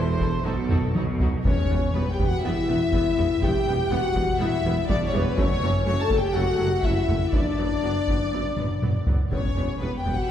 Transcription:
Already playing: E1 E2 E3 A4 C5
0.19 E3 E4 A4, taiko
0.44 B1 B2 D#3 F#3 D#4 F#4 A4
0.70 F#3 D#4 F#4, taiko low-mid
0.95 B1 B2 F#3 D#4 F#4, taiko high
1.20 F#3 D#4 F#4, taiko low
1.44 E1 E2 G3 B3 C#4 C#5, taiko
1.70 E1 E2 G3 B3
1.95 E1 E2 G3 B3 B4
2.12 G4 G5
2.19 E1 E2 G3 B3, taiko
2.27 F#4 F#5
2.44 E1 E2 G3 B3 E4 E5
2.68 E1 E2 G3 B3
2.92 E1 E2 G3 B3, taiko
3.17 E1 E2 G3 B3, taiko low-mid
3.42 E1 E2 G3 B3 G4 G5, taiko
3.67 E1 E2 G3 B3
3.91 E1 E2 G3 B3 F#4 F#5
4.15 E1 E2 G3 B3, taiko
4.39 E1 E2 G3 B3 E4 E5
4.64 E1 E2 G3 B3
4.88 E1 E2 G3 B3 D4 D5, taiko
5.04 C#4 C#5
5.13 E1 E2 G3 B3, taiko low-mid
5.20 B3 B4
5.36 F#1 F#2 F#3 A3 C#4 C#5, taiko
5.62 F#1 F#2 F#3 A3
5.84 F#1 F#2 F#3 A3 C#4 C#5
6.02 A4 A5
6.10 F#1 F#2 F#3 A3, taiko
6.19 G4 G5
6.34 F#1 F#2 F#3 A3 F#4 F#5
6.58 F#1 F#2 F#3 A3
6.83 F#1 F#2 F#3 A3 E4 E5, taiko
7.08 F#1 F#2 F#3 A3, taiko low-mid
7.33 F#1 F#2 F#3 B3 D4 D5, taiko
7.58 F#1 F#2 F#3 B3
7.82 F#1 F#2 F#3 B3
8.07 F#1 F#2 F#3 B3, taiko
8.33 F#1 F#2 F#3 B3
8.57 F#1 F#2 F#3 B3, taiko mid
8.82 F#1 F#2 F#3 B3, taiko mid
9.07 F#1 F#2 F#3 B3, taiko low
9.30 E1 E2 G3 B3 C#4 C#5, taiko
9.56 E1 E2 G3 B3
9.80 E1 E2 G3 B3 B4
9.97 G4 G5
10.05 E1 E2 G3 B3, taiko
10.14 F#4 F#5

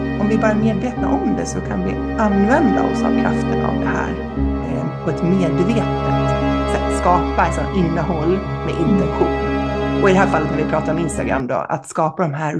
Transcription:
Already playing: C#2 A#3 C#4 G4 D#5
0.28 C#4
0.62 C#3
0.95 C#2 C#3 A#3 G4 D#5 G5
1.30 C#3
1.64 C#3
1.98 C#4
2.31 C#3 G5
2.66 C#3
3.00 C#4
3.34 C#4
3.69 C#4
4.03 C#3
4.35 C#2 C#3 G#3 G#4 E5 C#6
4.71 C#3
5.05 C#3 D6
5.39 C#4
5.73 C#3
6.07 C#3 G#4 G#5
6.42 C#4
6.76 C#4
7.10 C#4
7.44 C#3 E5 C6
7.77 C#2 C#3 G#3 G#4 E5
8.12 C#3
8.46 C#3
8.79 C#4
9.14 C#3
9.38 D#6
9.48 C#3
9.82 C#4
10.16 C#4
10.50 C#4
10.84 C#3
11.17 C#2 C#3 A#3 G4 D#5 D#6

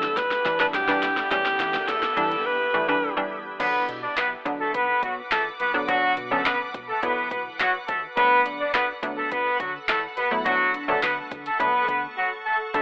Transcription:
Already playing: D3 E3 G3 B3 D4 E4 G4 A4, riser
0.03 snare
0.17 E2 B4, kick, snare, closed hi-hat
0.31 snare
0.45 E3 G3 D4, kick, snare, closed hi-hat
0.60 E3 G3 D4 B4, snare
0.74 F#2 G4, snare, closed hi-hat
0.88 E3 G3 D4, snare
1.03 F2, snare, closed hi-hat
1.17 snare
1.31 E2 E3 G3 C#4 G4, kick, snare, closed hi-hat
1.46 snare
1.60 E3, snare, closed hi-hat
1.74 snare
1.88 E2 A4, snare, closed hi-hat
2.03 snare
2.17 E3 G3 D4, closed hi-hat
2.31 closed hi-hat
2.46 B4
2.74 E3 G3 A3
2.88 E3 G3 D4 B4
3.17 E3 G3 D4
3.60 B1 D3 F#3 B3 D4 B4 F#5 D6, kick, closed hi-hat, crash
3.89 B2, closed hi-hat
4.03 D4 D5
4.17 B1 B3 B4, snare, clap, closed hi-hat
4.45 B2 D3 F#3 B3 D4, kick, closed hi-hat
4.60 A3 A4
4.74 B1 B3 B4, kick, closed hi-hat
5.03 B2 F#3 F#4, kick, closed hi-hat
5.31 C#2 A3 A4, snare, clap, closed hi-hat
5.60 C2 B3 B4, closed hi-hat
5.74 D3 F#3 B3 D4
5.88 B1 D3 F#3 B3 D4 F#4, kick, closed hi-hat
6.17 B2, closed hi-hat
6.31 D3 F#3 A3 B3 C#4 A4
6.46 B1 B3 B4, snare, clap, closed hi-hat
6.74 B2, kick, closed hi-hat
6.89 A3 A4
7.03 B1 D3 F#3 B3 E4 B4, kick, closed hi-hat
7.31 B2 B3 B4, kick, closed hi-hat
7.60 E2 F#3 F#4, snare, clap, closed hi-hat
7.88 D#2 A3 A4, kick, closed hi-hat
8.17 D2 F#3 A3 B3 D4 A4 B4 B5, kick, closed hi-hat
8.46 D3, closed hi-hat
8.60 D4 D5
8.74 D2 B3 B4, snare, clap, closed hi-hat
9.03 D3 F#3 A3 B3 D4, kick, closed hi-hat
9.17 A3 A4
9.31 D2 B3 B4, kick, closed hi-hat
9.60 D3 F#3 F#4, kick, closed hi-hat
9.89 E2 A3 A4, snare, clap, closed hi-hat
10.17 D#2 B3 B4, closed hi-hat
10.31 F#3 A3 B3 E4
10.45 D2 F#3 A3 B3 D4 F#4 C#6, kick, closed hi-hat
10.74 D3, closed hi-hat
10.88 F#3 A3 B3 D4 A4
11.03 D2 B3 B4, snare, clap, closed hi-hat
11.31 D3, kick, closed hi-hat
11.46 A3 A4, closed hi-hat
11.60 D2 F#3 A3 B3 D4 B4, kick, closed hi-hat
11.88 D3 B3 B4, kick, closed hi-hat
12.17 F#3 F#4
12.46 A3 A4
12.74 D2 D3 G3 A3 D4 A4, kick, closed hi-hat

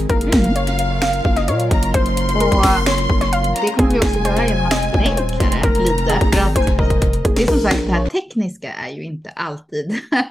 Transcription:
0.09 F#1 F#3 C#4 F4 A#4 F5, kick, closed hi-hat
0.21 closed hi-hat
0.32 F#1, finger snap, kick, snare, closed hi-hat
0.44 closed hi-hat
0.56 C#5, closed hi-hat
0.67 closed hi-hat
0.79 closed hi-hat
1.02 F5, finger snap, snare, closed hi-hat
1.13 closed hi-hat
1.25 F#1, kick
1.37 D#5, closed hi-hat
1.48 A#2 C#5, closed hi-hat
1.60 closed hi-hat
1.71 F#1 A#5, kick, closed hi-hat
1.83 closed hi-hat
1.94 F#1 C5 C6, kick, closed hi-hat
2.06 closed hi-hat
2.17 closed hi-hat
2.29 closed hi-hat
2.40 A#4, closed hi-hat
2.52 F#1, kick, closed hi-hat
2.63 F#1, finger snap, kick, snare, open hi-hat
2.86 C#5, finger snap, snare, closed hi-hat
2.98 closed hi-hat
3.10 F#1, kick
3.21 C#5, closed hi-hat
3.33 F5, closed hi-hat
3.44 closed hi-hat
3.56 A#5, closed hi-hat
3.67 closed hi-hat
3.79 F1 G#3 C4 G#4 G#5, kick, closed hi-hat
3.90 closed hi-hat
4.02 F1, finger snap, kick, snare, closed hi-hat
4.13 closed hi-hat
4.25 C5, closed hi-hat
4.37 closed hi-hat
4.48 closed hi-hat
4.71 D#5, finger snap, snare, closed hi-hat
4.83 closed hi-hat
4.94 F1, kick
5.06 C#5, closed hi-hat
5.17 D#1 C5, closed hi-hat
5.29 closed hi-hat
5.40 F1 C6, kick, closed hi-hat
5.52 closed hi-hat
5.63 F1 D#4 A#4 A#5, kick, closed hi-hat
5.75 closed hi-hat
5.87 closed hi-hat
5.98 closed hi-hat
6.10 G#4, closed hi-hat
6.21 F1, kick, closed hi-hat
6.32 finger snap, kick, snare, open hi-hat
6.44 G#1
6.55 F1 C5 G#5, kick, closed hi-hat
6.67 kick, closed hi-hat
6.79 A#4 D#5, kick
6.90 kick, closed hi-hat
7.02 kick, closed hi-hat
7.13 closed hi-hat
7.25 F1 G#4, kick, closed hi-hat
7.36 snare, closed hi-hat
7.48 A#1 A#4, kick, crash
7.71 A#1, finger snap, kick, snare
7.94 C#5

